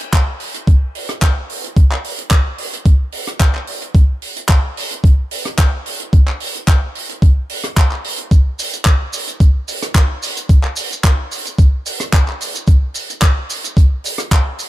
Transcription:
0.01 closed hi-hat medium
0.13 kick loud
0.13 clap loud
0.13 closed hi-hat medium
0.40 open hi-hat loud
0.54 closed hi-hat medium
0.67 kick loud
0.67 closed hi-hat medium
0.95 open hi-hat loud
1.09 cross-stick medium
1.09 closed hi-hat medium
1.22 kick loud
1.22 clap loud
1.22 closed hi-hat medium
1.50 open hi-hat loud
1.64 closed hi-hat medium
1.77 kick loud
1.77 closed hi-hat medium
1.92 clap soft
2.04 open hi-hat loud
2.19 closed hi-hat medium
2.31 kick loud
2.31 clap loud
2.31 closed hi-hat medium
2.58 open hi-hat loud
2.73 closed hi-hat medium
2.85 kick loud
2.85 closed hi-hat medium
3.12 open hi-hat loud
3.27 cross-stick medium
3.27 closed hi-hat medium
3.40 kick loud
3.40 clap loud
3.40 closed hi-hat medium
3.55 clap soft
3.67 open hi-hat loud
3.82 closed hi-hat medium
3.95 kick loud
3.95 closed hi-hat medium
4.22 open hi-hat loud
4.36 closed hi-hat medium
4.49 kick loud
4.49 clap loud
4.49 closed hi-hat medium
4.77 open hi-hat loud
4.91 closed hi-hat medium
5.04 kick loud
5.04 closed hi-hat medium
5.31 open hi-hat loud
5.45 cross-stick medium
5.45 closed hi-hat medium
5.58 kick loud
5.58 clap loud
5.58 closed hi-hat medium
5.86 open hi-hat loud
6.00 closed hi-hat medium
6.13 kick loud
6.13 closed hi-hat medium
6.28 clap soft
6.40 open hi-hat loud
6.55 closed hi-hat medium
6.68 kick loud
6.68 clap loud
6.68 closed hi-hat medium
6.95 open hi-hat loud
7.09 closed hi-hat medium
7.22 kick loud
7.22 closed hi-hat medium
7.49 open hi-hat loud
7.64 cross-stick medium
7.64 closed hi-hat medium
7.77 kick loud
7.77 clap loud
7.77 closed hi-hat medium
7.91 clap soft
8.04 open hi-hat loud
8.18 closed hi-hat medium
8.31 kick loud
8.31 closed hi-hat medium
8.31 shaker medium
8.59 open hi-hat loud
8.59 shaker medium
8.73 closed hi-hat medium
8.73 shaker medium
8.85 kick loud
8.85 clap loud
8.85 closed hi-hat medium
8.85 shaker soft
9.13 open hi-hat loud
9.13 shaker medium
9.27 closed hi-hat medium
9.27 shaker medium
9.40 kick loud
9.40 closed hi-hat medium
9.40 shaker medium
9.68 open hi-hat loud
9.68 shaker medium
9.82 cross-stick medium
9.82 closed hi-hat medium
9.82 shaker medium
9.95 kick loud
9.95 clap loud
9.95 closed hi-hat medium
9.95 shaker soft
10.23 open hi-hat loud
10.23 shaker medium
10.37 closed hi-hat medium
10.37 shaker medium
10.49 kick loud
10.49 closed hi-hat medium
10.49 shaker soft
10.63 clap soft
10.76 open hi-hat loud
10.76 shaker medium
10.91 closed hi-hat medium
10.91 shaker medium
11.04 kick loud
11.04 clap loud
11.04 closed hi-hat medium
11.04 shaker soft
11.31 open hi-hat loud
11.31 shaker medium
11.45 closed hi-hat medium
11.45 shaker medium
11.58 kick loud
11.58 closed hi-hat medium
11.58 shaker medium
11.86 open hi-hat loud
11.86 shaker medium
12.00 cross-stick medium
12.00 closed hi-hat medium
12.00 shaker medium
12.13 kick loud
12.13 clap loud
12.13 closed hi-hat medium
12.13 shaker medium
12.28 clap soft
12.40 open hi-hat loud
12.40 shaker medium
12.54 closed hi-hat medium
12.54 shaker medium
12.67 kick loud
12.67 closed hi-hat medium
12.67 shaker medium
12.94 open hi-hat medium
12.94 shaker medium
13.10 closed hi-hat medium
13.10 shaker medium
13.22 kick loud
13.22 clap loud
13.22 closed hi-hat medium
13.22 shaker medium
13.49 open hi-hat loud
13.49 shaker medium
13.64 closed hi-hat medium
13.64 shaker medium
13.77 kick loud
13.77 closed hi-hat medium
13.77 shaker medium
14.04 open hi-hat loud
14.04 shaker medium
14.18 cross-stick medium
14.18 closed hi-hat medium
14.18 shaker medium
14.31 kick loud
14.31 clap loud
14.31 closed hi-hat medium
14.31 shaker medium
14.58 open hi-hat loud
14.58 shaker medium

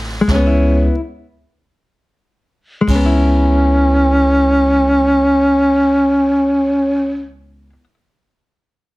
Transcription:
0.00 0.24 A1 medium
0.00 0.26 D3 soft
0.00 0.21 A3 soft
0.00 0.29 C4 soft
0.00 0.29 F#4 soft
0.21 0.87 G#3 soft
0.28 0.87 C#2 medium
0.28 0.88 C#4 medium
0.28 kick soft
0.28 snare medium
0.35 0.94 B3 medium
0.47 1.00 E4 medium
2.81 7.69 G#3 soft
2.88 7.72 C#2 medium
2.88 7.27 C#4 medium
2.88 kick soft
2.88 crash soft
2.95 7.84 B3 soft
3.06 7.94 E4 medium

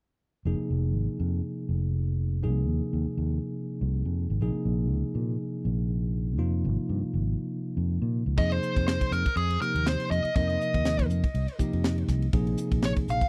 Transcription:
0.45 0.57 F1 medium
0.45 2.40 C3 medium
0.45 2.40 F3 soft
0.45 2.40 A#3 soft
0.45 2.40 D#4 soft
0.45 2.40 G#4 medium
0.59 muted fingered electric bass stroke soft
0.70 0.95 F1 medium
0.95 1.06 G#1 medium
1.20 1.40 F2 medium
1.69 2.45 F1 medium
2.42 2.68 C2 medium
2.42 4.37 C3 medium
2.42 4.37 F3 soft
2.42 4.37 A#3 soft
2.42 4.38 D#4 soft
2.42 4.38 G#4 medium
2.68 2.79 D#2 medium
2.93 3.04 D#2 medium
3.06 muted fingered electric bass stroke soft
3.18 3.38 D#2 medium
3.81 4.01 C2 medium
4.05 4.26 F2 medium
4.30 4.39 G#1 medium
4.41 4.52 A#1 medium
4.41 6.35 C3 medium
4.41 6.36 F3 soft
4.41 6.36 A#3 medium
4.41 6.36 D#4 medium
4.41 6.36 G#4 medium
4.55 muted fingered electric bass stroke soft
4.65 4.90 A#1 medium
4.90 5.02 C#2 medium
5.15 5.36 A#2 medium
5.65 6.39 A#1 medium
6.38 6.66 F2 medium
6.38 8.33 C3 medium
6.38 8.33 F3 medium
6.38 8.33 A#3 soft
6.38 8.33 D#4 soft
6.38 8.33 F4 medium
6.65 6.76 G#1 medium
6.89 7.00 G2 medium
7.03 muted fingered electric bass stroke soft
7.14 7.34 G#1 medium
7.77 7.97 F2 medium
8.02 8.22 A#2 medium
8.26 8.35 C#2 medium
8.37 8.58 F2 medium
8.37 9.26 C3 medium
8.37 9.26 F3 medium
8.37 9.26 A#3 soft
8.37 9.26 D#4 medium
8.37 9.26 G#4 medium
8.37 8.52 D#5 medium
8.37 kick medium
8.37 crash medium
8.52 8.87 C5 medium
8.52 ride soft
8.63 hi-hat pedal medium
8.76 8.97 F2 medium
8.76 kick medium
8.76 ride soft
8.88 9.13 C5 medium
8.88 snare medium
8.88 ride medium
9.01 kick medium
9.01 ride medium
9.11 9.23 F2 medium
9.11 9.37 A#4 medium
9.11 hi-hat pedal medium
9.26 kick medium
9.26 ride soft
9.36 9.56 F2 medium
9.36 9.61 G#4 medium
9.36 ride medium
9.50 ride medium
9.61 10.28 C3 medium
9.61 10.28 F3 soft
9.61 10.28 A#3 medium
9.61 10.28 D#4 soft
9.61 10.28 G4 medium
9.61 9.87 A#4 medium
9.61 hi-hat pedal medium
9.75 9.95 D#2 medium
9.75 ride medium
9.86 10.11 C5 medium
9.86 snare medium
9.86 ride medium
10.00 snare soft
10.00 ride medium
10.11 10.22 F2 medium
10.11 10.34 D#5 medium
10.11 snare soft
10.11 hi-hat pedal medium
10.24 muted fingered electric bass stroke soft
10.24 ride medium
10.36 10.56 F2 medium
10.36 11.24 C3 medium
10.36 11.24 F3 medium
10.36 11.24 A#3 medium
10.36 11.24 D#4 medium
10.36 11.25 A#4 medium
10.36 11.06 D#5 medium
10.36 kick medium
10.36 ride medium
10.50 ride soft
10.61 hi-hat pedal medium
10.74 11.09 D#2 medium
10.74 kick medium
10.74 ride soft
10.85 snare medium
10.85 ride medium
10.99 kick medium
10.99 ride medium
11.09 11.21 F2 medium
11.09 hi-hat pedal medium
11.24 kick medium
11.24 ride soft
11.34 11.46 C2 medium
11.34 ride medium
11.48 ride medium
11.59 12.25 C3 medium
11.59 12.25 F3 medium
11.59 12.26 A#3 medium
11.59 12.26 D#4 medium
11.59 12.26 G4 medium
11.59 muted fingered electric bass stroke soft
11.59 kick medium
11.59 hi-hat pedal medium
11.73 12.02 F2 medium
11.73 ride soft
11.84 snare medium
11.84 ride medium
11.98 ride soft
12.08 12.29 C2 medium
12.08 kick medium
12.08 snare soft
12.08 hi-hat pedal medium
12.22 ride soft
12.33 12.54 A#1 medium
12.33 13.22 C3 medium
12.33 13.22 F3 medium
12.33 13.22 A#3 medium
12.33 13.22 D#4 medium
12.33 13.22 G#4 medium
12.33 kick medium
12.33 ride medium
12.47 ride soft
12.57 hi-hat pedal medium
12.72 12.92 A#1 medium
12.72 kick medium
12.72 ride soft
12.82 12.92 C#5 medium
12.82 snare medium
12.82 ride medium
12.97 kick medium
12.97 ride medium
13.08 13.19 A#1 medium
13.08 13.29 F5 medium
13.08 hi-hat pedal medium
13.21 kick medium
13.21 ride soft

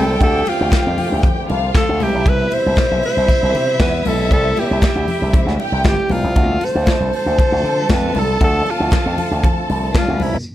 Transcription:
0.00 0.16 C2 loud
0.00 1.97 D3 medium
0.00 1.97 F3 medium
0.00 1.97 A3 medium
0.00 1.97 C4 medium
0.00 0.19 F4 medium
0.00 1.45 G4 medium
0.00 0.22 A4 medium
0.00 1.45 G5 loud
0.20 0.41 D2 loud
0.20 1.98 G4 medium
0.20 0.51 A4 loud
0.20 kick loud
0.20 closed hi-hat medium
0.20 muted conga medium
0.45 open hi-hat medium
0.45 muted conga medium
0.49 1.50 F4 medium
0.61 0.70 D2 loud
0.70 kick loud
0.70 snare loud
0.70 closed hi-hat medium
0.70 high conga medium
0.87 0.96 F2 medium
0.98 open hi-hat medium
0.98 low conga medium
1.12 1.21 D2 medium
1.23 kick loud
1.23 closed hi-hat medium
1.23 muted conga medium
1.23 low conga medium
1.49 1.70 C2 medium
1.49 1.99 F4 medium
1.49 1.99 F5 medium
1.49 open hi-hat medium
1.49 muted conga soft
1.75 2.04 A4 loud
1.75 kick loud
1.75 snare loud
1.75 closed hi-hat medium
1.75 high conga medium
1.89 1.98 D2 loud
1.99 2.11 C2 loud
1.99 4.03 B2 medium
1.99 6.31 C3 medium
1.99 6.31 E3 medium
1.99 6.31 G3 medium
1.99 6.31 E4 medium
1.99 5.55 E4 medium
1.99 2.30 G4 loud
1.99 5.55 E5 loud
1.99 open hi-hat medium
1.99 high conga medium
2.14 2.24 B1 medium
2.25 2.46 C2 loud
2.25 2.55 B4 loud
2.25 kick loud
2.25 closed hi-hat medium
2.25 muted conga medium
2.50 3.04 C5 loud
2.50 open hi-hat medium
2.50 muted conga soft
2.66 2.75 C2 loud
2.75 kick loud
2.75 snare loud
2.75 closed hi-hat medium
2.75 high conga medium
2.91 3.01 B1 medium
3.03 3.77 C5 loud
3.03 open hi-hat medium
3.17 3.26 C2 medium
3.28 kick loud
3.28 closed hi-hat medium
3.28 muted conga medium
3.43 3.52 C2 loud
3.55 3.75 C3 loud
3.55 open hi-hat medium
3.55 muted conga soft
3.79 4.00 E2 loud
3.79 4.09 B4 loud
3.79 kick loud
3.79 snare loud
3.79 closed hi-hat medium
3.79 high conga medium
4.05 4.31 B1 loud
4.05 10.16 A3 medium
4.05 4.32 A4 medium
4.05 open hi-hat medium
4.05 high conga medium
4.31 4.52 C2 loud
4.31 4.61 A4 loud
4.31 kick loud
4.31 closed hi-hat medium
4.31 muted conga medium
4.56 5.61 G4 medium
4.56 open hi-hat medium
4.56 muted conga medium
4.71 4.80 C2 medium
4.81 kick loud
4.81 snare loud
4.81 closed hi-hat medium
4.81 high conga medium
4.95 5.05 D2 loud
5.08 open hi-hat medium
5.08 low conga medium
5.22 5.31 C2 medium
5.33 5.44 C3 loud
5.33 kick loud
5.33 closed hi-hat medium
5.33 muted conga medium
5.33 low conga medium
5.46 5.56 D2 loud
5.46 snare soft
5.59 6.09 G4 medium
5.59 6.09 G5 medium
5.59 open hi-hat medium
5.59 muted conga soft
5.72 5.82 C2 loud
5.84 5.96 G1 medium
5.84 6.14 G4 loud
5.84 kick loud
5.84 snare loud
5.84 closed hi-hat medium
5.84 high conga medium
6.09 6.21 B1 medium
6.09 6.66 F4 loud
6.09 open hi-hat medium
6.09 high conga medium
6.24 6.33 C2 medium
6.36 6.57 D2 loud
6.36 10.16 D3 medium
6.36 10.16 F3 medium
6.36 10.16 C4 medium
6.36 10.17 F4 medium
6.36 10.16 A4 medium
6.36 10.16 A5 medium
6.36 kick loud
6.36 closed hi-hat medium
6.36 muted conga medium
6.61 open hi-hat medium
6.61 muted conga medium
6.65 7.14 C5 loud
6.75 6.85 D2 loud
6.86 kick loud
6.86 snare loud
6.86 closed hi-hat medium
6.86 high conga medium
7.00 7.10 C2 medium
7.13 7.95 C5 loud
7.13 open hi-hat medium
7.26 7.36 D2 medium
7.38 kick loud
7.38 closed hi-hat medium
7.38 muted conga medium
7.52 7.62 D2 loud
7.64 7.84 D3 loud
7.64 open hi-hat medium
7.89 8.10 F2 medium
7.89 kick loud
7.89 snare loud
7.89 closed hi-hat medium
7.89 high conga medium
7.93 8.20 B4 loud
8.15 8.36 C2 medium
8.15 8.42 A4 medium
8.15 open hi-hat medium
8.15 high conga medium
8.40 8.61 D2 loud
8.40 8.72 A4 loud
8.40 kick loud
8.40 closed hi-hat medium
8.40 muted conga medium
8.65 open hi-hat medium
8.65 muted conga soft
8.71 9.71 F4 medium
8.80 8.90 D2 loud
8.90 kick loud
8.90 snare loud
8.90 closed hi-hat medium
8.90 high conga medium
9.06 9.15 F2 medium
9.18 open hi-hat medium
9.18 low conga medium
9.31 9.41 D2 medium
9.44 kick loud
9.44 closed hi-hat medium
9.44 muted conga medium
9.44 low conga medium
9.69 9.90 C2 medium
9.69 open hi-hat medium
9.69 muted conga soft
9.95 10.24 F4 loud
9.95 kick loud
9.95 snare loud
9.95 closed hi-hat medium
9.95 high conga medium
10.08 10.18 D2 loud
10.20 10.31 C2 loud
10.20 10.39 B2 medium
10.20 10.39 C3 medium
10.20 10.39 E3 medium
10.20 10.39 G3 medium
10.20 10.39 E4 medium
10.20 10.39 C5 medium
10.20 10.39 B5 medium
10.20 open hi-hat medium
10.20 high conga medium
10.34 10.39 B1 medium

